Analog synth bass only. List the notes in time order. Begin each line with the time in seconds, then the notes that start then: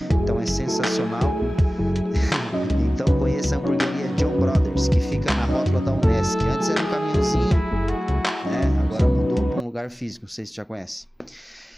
0.10 F#1
0.48 F#1
1.42 B1
1.59 F#1
1.79 F#1
2.16 C#2
2.70 C#2
3.07 C#2
3.44 C#2
4.38 F#2
4.75 C#2
5.12 G#1
5.29 C#2
5.66 F#2
5.86 G#1
6.03 F#1
6.40 F#1
7.35 B1
7.51 F#1
7.72 F#1
8.08 C#2
8.63 C#2
9.00 C#2
9.37 C#2